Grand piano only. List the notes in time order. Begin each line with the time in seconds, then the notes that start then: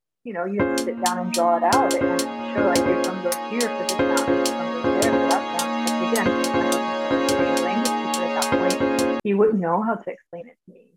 0.59 C#4 F4 G#4 C5
1.73 C#4 F4 G#4 C5
2.01 C#4 F4 G#4 C5
2.58 C#4 F4 G#4 C5
2.75 C#4 F4 G#4 C5
2.86 C#4 F4 G#4 C5
3.99 C#4 F4 G#4 C5
4.28 C#4 F4 G#4 C5
4.84 C#4 F4 G#4 C5
5.02 C#4 F4 G#4 C5
5.13 C#4 F4 G#4 C5
6.26 C#4 F4 G#4 C5
6.54 C#4 F4 G#4 C5
7.11 C#4 F4 G#4 C5
7.29 C#4 F4 G#4 C5
7.39 C#4 F4 G#4 C5
8.52 C#4 F4 G#4 C5
8.80 C#4 F4 G#4 C5
8.98 C#4 F4 G#4 C5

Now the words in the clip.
you know you have to sit down and draw it out and, and show like your tongue goes here for this sound and your tongue goes there for that sound but again since my husband's not a trained language teacher at that point he wouldn't know how to explain it to me.